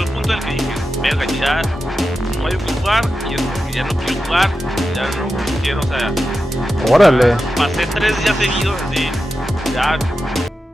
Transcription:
Already playing: C2 C3 G#3 F4 G#4
0.07 closed hi-hat, ride
0.24 F1, kick, closed hi-hat, ride
0.41 closed hi-hat, ride
0.50 ride
0.59 snare, closed hi-hat, ride
0.76 kick, snare, closed hi-hat, open hi-hat
0.94 closed hi-hat, ride
1.11 F1, kick, closed hi-hat, ride
1.20 snare
1.29 snare, closed hi-hat, ride
1.37 snare
1.46 closed hi-hat, ride
1.64 kick, closed hi-hat, ride
1.81 closed hi-hat, ride
1.98 F2, snare, closed hi-hat, ride
2.16 F1, closed hi-hat, ride
2.25 snare
2.33 G#1, closed hi-hat, ride
2.51 kick, closed hi-hat, ride
2.59 snare
2.68 snare, closed hi-hat, ride
2.77 kick, snare
2.86 closed hi-hat, ride
3.03 F1 G4, kick, closed hi-hat, ride
3.21 closed hi-hat, ride
3.29 ride
3.38 snare, closed hi-hat, ride
3.55 kick, snare, closed hi-hat, open hi-hat
3.73 closed hi-hat, ride
3.90 F1, kick, closed hi-hat, ride
3.99 snare
4.08 snare, closed hi-hat, ride
4.16 snare
4.25 closed hi-hat, ride
4.43 kick, closed hi-hat, ride
4.60 closed hi-hat, ride
4.77 F2, snare, closed hi-hat, ride
4.95 C2, closed hi-hat, ride
5.04 snare
5.12 closed hi-hat, ride
5.30 closed hi-hat, ride
5.39 snare
5.47 C2, snare, closed hi-hat, ride
5.56 kick, snare
5.65 closed hi-hat, ride
5.82 F1, kick, closed hi-hat, ride
6.00 closed hi-hat, ride
6.08 ride
6.17 snare, closed hi-hat, ride
6.34 kick, closed hi-hat, open hi-hat
6.52 closed hi-hat, ride
6.69 F1, kick, closed hi-hat, ride
6.78 snare
6.87 snare, closed hi-hat, ride
6.96 snare
7.04 closed hi-hat, ride
7.22 kick, closed hi-hat, ride
7.30 snare
7.39 snare, closed hi-hat, ride
7.57 F2, snare, closed hi-hat, ride
7.74 G#1, snare, closed hi-hat, ride
7.83 snare, ride
7.92 closed hi-hat, reverse cymbal
8.00 snare
8.09 snare, closed hi-hat, ride
8.18 snare
8.26 F1, snare, closed hi-hat, ride
8.35 ride
8.44 closed hi-hat
8.61 F1 G#4, kick, closed hi-hat, ride, crash
8.79 closed hi-hat, ride
8.88 ride
8.96 snare, closed hi-hat, ride
9.14 kick, snare, closed hi-hat, open hi-hat
9.31 closed hi-hat, ride
9.49 F1, kick, closed hi-hat, ride
9.57 snare
9.66 snare, closed hi-hat, ride
9.75 snare
9.83 closed hi-hat, ride
10.01 kick, closed hi-hat, ride
10.18 closed hi-hat, ride
10.36 F2, snare, closed hi-hat, ride

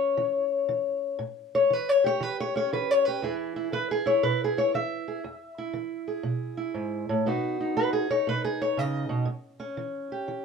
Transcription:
Already playing: E3 C#4 C#5
0.17 E3
0.69 E3
1.19 A2
1.55 C#5
1.70 E3 B4
1.89 C#5
2.04 G4 C#5
2.21 E3 B4
2.40 C#5
2.56 C#4 C#5
2.73 E3 B4
2.91 C#5
3.05 G4 B4
3.22 E2 E3 E4 G#4
3.56 E4
3.72 E3 B4
3.91 G#4
4.06 E4 C#5
4.23 B2 B4
4.44 G#4
4.57 E4 C#5
4.74 E3 E5
5.08 G#4
5.24 E2
5.58 E4
5.73 E3
6.08 G#4
6.23 B2
6.57 E4
6.74 G#2
7.09 A2
7.26 B2 B3 D#4 F#4
7.61 D#4
7.77 B3 B4
7.93 G#4
8.10 D#4 C#5
8.27 B2 B4
8.44 G#4
8.62 C#5
8.77 C#3 D#5
9.09 B2
9.25 A2
9.60 C#4
9.77 E3
10.12 G4
10.28 E3

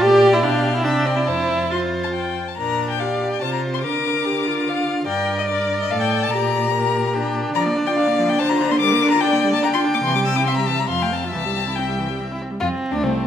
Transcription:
0.01 A#2 G4 D5 G5
0.33 E4
0.42 B2 D4 F5 G5
0.75 E4
0.84 C3 D4 E5 G5
1.05 C4 D5
1.16 E4
1.27 F2 E4 C5 A5
1.71 F4 C5 C6
2.04 A5
2.13 G5
2.48 A5
2.58 A#2 D4 A#4 A#5
2.90 G5
2.99 G4 D5 F5
3.32 G5
3.41 C3 F4 C5 A5
3.53 A#5
3.74 C6
3.82 D3 A#4 D6
4.25 G4
4.46 F4
4.69 F5
5.07 G2 A#4 D5 G5
5.38 D#5
5.48 A#4 D5
5.81 D#5
5.91 A2 A4 F5
6.02 G5
6.23 A5
6.30 A#2 G4 A#5
6.54 G4
6.73 A#4
7.14 D4 G4
7.55 D3 F3 D5 A#5
7.66 A#3
7.76 D4
7.86 F4 G5
7.95 D4 F5
8.07 A#3
8.19 F3
8.28 A#3 G5
8.39 D4 C5 A5
8.49 F4 A#5
8.60 D4
8.71 A#3 C6
8.80 G3 A#4 D6
8.92 A#3
9.03 D4
9.11 F4 A#5
9.21 D4 D5 G5
9.32 A#3
9.44 G3
9.53 A#3 A5
9.63 D4 G5 A#5
9.73 F4 C6
9.84 D4
9.94 A#3 D6
10.04 C3 E3 C6
10.15 G3 D6
10.25 C4 E6
10.35 E4 D6
10.45 C4 E5 C6
10.57 G3 A#5
10.67 E3 A5
10.79 G3 A#5
10.89 F2 F3 F5 C6
11.02 A3 G5
11.12 C4 A5
11.24 F4
11.32 C2 E3 E5 A5
11.45 G3
11.56 C4
11.67 E4
11.76 C4 G5
11.88 G3
11.99 E3
12.09 G3
12.20 C4
12.32 E4
12.41 C4
12.51 G3
12.60 F2 C4 F4
12.91 D2 D4
13.02 C2 A3 C4

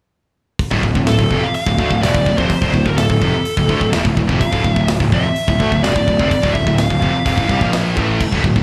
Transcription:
0.59 kick, open hi-hat
0.71 D1 D2 A2, kick
0.83 D1 D2 A2, kick
0.95 D1 D2 A2, kick
1.07 A4, snare, open hi-hat
1.19 D1 D2 A2, kick
1.31 F1 F2 C3, kick
1.44 F5
1.54 F5, open hi-hat
1.67 D1 D2 A2, kick
1.78 D2 D3 A3, kick
1.91 D1 D2 A2, kick
2.03 E1 E2 B2 D5, snare, open hi-hat
2.14 D1 D2 A2, kick
2.26 D1 D2 A2, kick
2.38 F1 F2 C3 C5, kick
2.50 kick, open hi-hat
2.62 D1 D2 A2, kick
2.74 D1 D2 A2, kick
2.85 D1 D2 A2 A#4, kick
2.97 A4, snare, open hi-hat
3.10 D1 D2 A2, kick
3.21 F1 F2 C3, kick
3.45 open hi-hat
3.57 D1 D2 A2, kick
3.68 D2 D3 A3, kick
3.81 D1 D2 A2, kick
3.93 E1 E2 B2, snare, open hi-hat
4.05 D1 D2 A2, kick
4.16 D1 D2 A2, kick
4.27 F1 F2 C3, kick
4.41 F5, kick, open hi-hat
4.51 D1 D2 A2, kick
4.64 D1 D2 A2, kick
4.74 D1 D2 A2 E5, kick
4.88 snare, open hi-hat
5.00 D1 D2 A2, kick
5.12 F1 F2 C3 E5, kick
5.36 open hi-hat
5.48 D1 D2 A2, kick
5.60 D2 D3 A3, kick
5.72 D1 D2 A2, kick
5.83 E1 E2 B2 D5, snare, open hi-hat
5.96 D1 D2 A2, kick
6.08 D1 D2 A2, kick
6.19 F1 F2 C3, kick
6.29 D5, kick, open hi-hat
6.43 D1 D2 A2, kick
6.53 D1 D2 A2 E5, kick
6.67 D1 D2 A2, kick
6.76 F5, snare, open hi-hat
6.90 D1 D2 A2, kick
7.02 F1 F2 C3, kick
7.26 F1 F2 C3, kick, open hi-hat
7.37 A1 A2 E3, kick
7.49 C2 C3 G3, kick
7.61 A#1 A#2 F3 A#3, kick
7.73 snare, open hi-hat
7.96 A1 A2 E3 A3, kick
8.20 kick, crash
8.32 D1 D2 A2, kick
8.44 D1 D2 A2, kick
8.56 D1 D2 A2, kick

